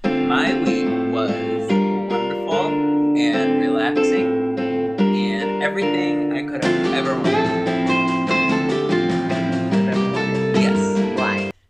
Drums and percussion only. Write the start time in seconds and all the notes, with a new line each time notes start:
6.62 kick, cross-stick, snare, crash
6.83 snare
7.04 snare
7.24 kick, cross-stick, snare
7.45 kick, snare
7.66 snare
7.86 cross-stick, snare
8.06 kick, snare
8.27 kick, snare
8.48 snare
8.69 cross-stick, snare
8.89 kick, snare
9.10 kick, cross-stick, snare
9.31 snare
9.51 snare
9.72 kick, snare
9.92 kick, cross-stick, snare
10.13 snare
10.34 snare
10.54 kick, cross-stick, snare
10.74 kick, snare
10.95 snare
11.16 cross-stick, snare
11.37 kick, snare